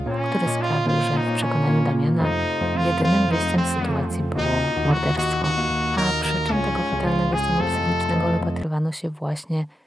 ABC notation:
X:1
M:4/4
L:1/16
Q:1/4=111
K:Bbm
V:1 name="Trumpet"
D4 F2 F2 E2 D4 z2 | E4 F2 F2 E2 C4 z2 | E4 G2 G2 G4 B2 B2 | D4 F2 A2 =A6 z2 |]
V:2 name="Grand piano"
[B,DFd]3 [B,DFe]3 [B,DFc]3 [B,DFd]3 [B,DFd]4 | [=A,CFc]3 [A,CFc]3 [A,CFc]3 [A,CFc]3 [A,CFc]4 | [B,EGe]3 [B,EGg]3 [B,EGe]3 [B,EGf]3 [B,EGe]4 | [A,DFd]3 [A,DFd]3 [A,DFA]2 [=A,CFc] [A,CFe]3 [A,CFe]4 |]
V:3 name="Grand piano" clef=bass
z16 | C,6 z8 z2 | B,,6 z8 z2 | A,,6 z2 C,6 z2 |]
V:4 name="Tine electric piano" clef=bass
B,,2 z B,, B,,2 B,,2 B,,2 B,,2 B,,2 B,,2 | F,,2 z F,, F,,2 F,,2 F,,2 F,,2 F,,2 F,,2 | E,,2 z E,, E,,2 E,,2 E,,2 E,,2 E,,2 E,,2 | D,,2 z D,, D,,2 D,,2 F,,2 F,,2 F,,2 F,,2 |]